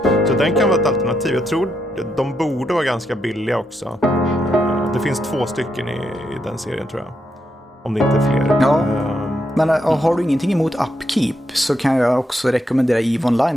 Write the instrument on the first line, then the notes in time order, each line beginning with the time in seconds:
felt piano
0.05 G#1 G#2 A#3 G#4 C5
0.55 A#3 G#4 C5
4.03 F1 F2 G#3 F4 D#5
4.53 G#3 F4 D#5
8.00 C#2 C#3 G#3 E4 C#5
8.49 G#3 E4 D#5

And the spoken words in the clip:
Så den kan vara ett alternativ. Jag tror de borde vara ganska billiga också. Eh, det finns två stycken i, i den serien tror jag. Om det inte är fler. Ja. Ehm, Men äh, har du ingenting emot Upkeep så kan jag också rekommendera EVE Online.